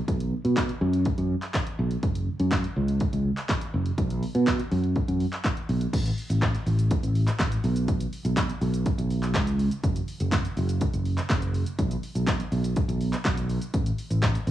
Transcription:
0.08 fretless electric bass B1, kick, closed hi-hat
0.20 closed hi-hat
0.44 fretless electric bass B2, closed hi-hat
0.56 kick, snare, clap, closed hi-hat
0.69 closed hi-hat
0.81 fretless electric bass F#2
0.93 closed hi-hat
1.05 kick, closed hi-hat
1.18 fretless electric bass F#2, closed hi-hat
1.42 clap, closed hi-hat
1.54 kick, snare, clap, closed hi-hat
1.67 closed hi-hat
1.79 fretless electric bass B1
1.91 closed hi-hat
2.03 fretless electric bass F#1, kick, closed hi-hat
2.15 closed hi-hat
2.40 fretless electric bass F#2, closed hi-hat
2.51 kick, snare, clap, closed hi-hat
2.64 closed hi-hat
2.76 fretless electric bass C#2
2.88 closed hi-hat
3.00 kick, closed hi-hat
3.13 fretless electric bass C#2, closed hi-hat
3.37 clap, closed hi-hat
3.49 kick, snare, clap, closed hi-hat
3.61 closed hi-hat
3.74 fretless electric bass F#1
3.86 closed hi-hat
3.98 fretless electric bass B1, kick, closed hi-hat
4.10 closed hi-hat
4.23 open hi-hat
4.35 fretless electric bass B2, closed hi-hat
4.47 kick, snare, clap, closed hi-hat
4.59 closed hi-hat
4.71 fretless electric bass F#2, open hi-hat
4.84 closed hi-hat
4.96 kick, closed hi-hat
5.08 fretless electric bass F#2, closed hi-hat
5.20 open hi-hat
5.33 clap, closed hi-hat
5.44 kick, snare, clap, closed hi-hat
5.57 closed hi-hat
5.69 fretless electric bass B1, open hi-hat
5.81 closed hi-hat
5.93 fretless electric bass A1, kick, closed hi-hat, crash, shaker
6.06 closed hi-hat, shaker
6.18 open hi-hat, shaker
6.30 fretless electric bass A1, closed hi-hat, shaker
6.42 kick, snare, clap, closed hi-hat, shaker
6.55 closed hi-hat, shaker
6.66 fretless electric bass A1, open hi-hat, shaker
6.79 closed hi-hat, shaker
6.91 kick, closed hi-hat, shaker
7.03 fretless electric bass A1, closed hi-hat, shaker
7.15 open hi-hat, shaker
7.28 clap, closed hi-hat, shaker
7.39 fretless electric bass A1, kick, snare, clap, closed hi-hat, shaker
7.52 closed hi-hat, shaker
7.64 fretless electric bass B1, open hi-hat, shaker
7.76 closed hi-hat, shaker
7.88 kick, closed hi-hat, shaker
8.01 closed hi-hat, shaker
8.13 open hi-hat, shaker
8.25 fretless electric bass B1, closed hi-hat, shaker
8.37 kick, snare, clap, closed hi-hat, shaker
8.50 closed hi-hat, shaker
8.61 fretless electric bass B1, open hi-hat, shaker
8.74 closed hi-hat, shaker
8.86 kick, closed hi-hat, shaker
8.98 fretless electric bass B1, closed hi-hat, shaker
9.11 open hi-hat, shaker
9.23 clap, closed hi-hat, shaker
9.34 fretless electric bass C#2, kick, snare, clap, closed hi-hat, shaker
9.47 closed hi-hat, shaker
9.59 open hi-hat, shaker
9.71 closed hi-hat, shaker
9.83 fretless electric bass F#1, kick, closed hi-hat, shaker
9.96 closed hi-hat, shaker
10.08 open hi-hat, shaker
10.20 fretless electric bass F#1, closed hi-hat, shaker
10.32 kick, snare, clap, closed hi-hat, shaker
10.45 closed hi-hat, shaker
10.57 fretless electric bass F#1, open hi-hat, shaker
10.69 closed hi-hat, shaker
10.81 kick, closed hi-hat, shaker
10.93 fretless electric bass F#1, closed hi-hat, shaker
11.05 open hi-hat, shaker
11.18 clap, closed hi-hat, shaker
11.30 fretless electric bass F#1, kick, snare, clap, closed hi-hat, shaker
11.42 closed hi-hat, shaker
11.54 open hi-hat, shaker
11.66 closed hi-hat, shaker
11.79 fretless electric bass B1, kick, closed hi-hat, shaker
11.91 closed hi-hat, shaker
12.03 open hi-hat, shaker
12.15 fretless electric bass B1, closed hi-hat, shaker
12.27 kick, snare, clap, closed hi-hat, shaker
12.40 closed hi-hat, shaker
12.52 fretless electric bass B1, open hi-hat, shaker
12.64 closed hi-hat, shaker
12.76 kick, closed hi-hat, shaker
12.88 fretless electric bass B1, closed hi-hat, shaker
13.01 open hi-hat, shaker
13.13 clap, closed hi-hat, shaker
13.25 fretless electric bass B1, kick, snare, clap, closed hi-hat, shaker
13.37 closed hi-hat, shaker
13.49 open hi-hat, shaker
13.61 closed hi-hat, shaker
13.74 fretless electric bass A1, kick, closed hi-hat, shaker
13.86 closed hi-hat, shaker
13.98 open hi-hat, shaker
14.10 fretless electric bass A1, closed hi-hat, shaker
14.22 kick, snare, clap, closed hi-hat, shaker
14.35 closed hi-hat, shaker
14.47 fretless electric bass A1, open hi-hat, shaker

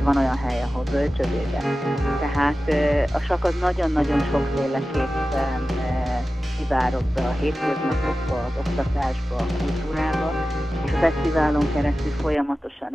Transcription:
Already playing: sub bass A#1, clean electric guitar C#3 A#3 G#4
0.13 sub bass A#1, ride
0.34 ride
0.50 open hi-hat
0.87 snare, ride
1.08 kick
1.23 snare, ride
1.45 snare
1.58 clean electric guitar C#3 A#3, ride
1.63 clean electric guitar G#4
1.82 snare
1.95 sub bass A#1, clean electric guitar C#3 A#3, kick, ride
2.00 clean electric guitar G4
2.35 kick, ride
2.71 snare, ride
2.93 kick
3.08 sub bass A#1, ride
3.45 ride
3.66 ride
3.83 ride
3.99 clean electric guitar C#3
4.04 clean electric guitar A#3, ride
4.09 clean electric guitar G#4
4.20 snare, ride
4.57 ride
4.79 snare
4.90 clean electric guitar D#3
4.94 sub bass A#1, clean electric guitar C4, kick, ride
5.00 clean electric guitar G4
5.32 ride
5.69 snare, ride
5.90 kick
6.06 sub bass A#1, ride
6.27 ride
6.43 open hi-hat
6.80 snare, ride
7.01 kick
7.17 snare, ride
7.39 snare
7.52 clean electric guitar D#3 C4, ride
7.57 clean electric guitar G4
7.76 snare
7.90 sub bass A#1, clean electric guitar D#3 C4, kick, ride
7.94 clean electric guitar F4
8.28 kick, ride
8.65 snare, ride
8.86 kick
9.02 sub bass A#1, ride
9.39 snare, ride
9.49 snare, ride
9.60 snare, ride
9.68 snare, ride
9.76 sub bass F1, ride
9.93 clean electric guitar D#3, ride
9.98 sub bass A#1, clean electric guitar C4
10.03 clean electric guitar G4
10.13 snare, ride
10.50 ride
10.72 snare
10.84 clean electric guitar C#3, kick, ride
10.88 sub bass A#1, clean electric guitar A#3
10.94 clean electric guitar G#4
11.25 ride
11.61 snare, ride
11.82 kick
11.99 sub bass A#1, ride
12.19 ride

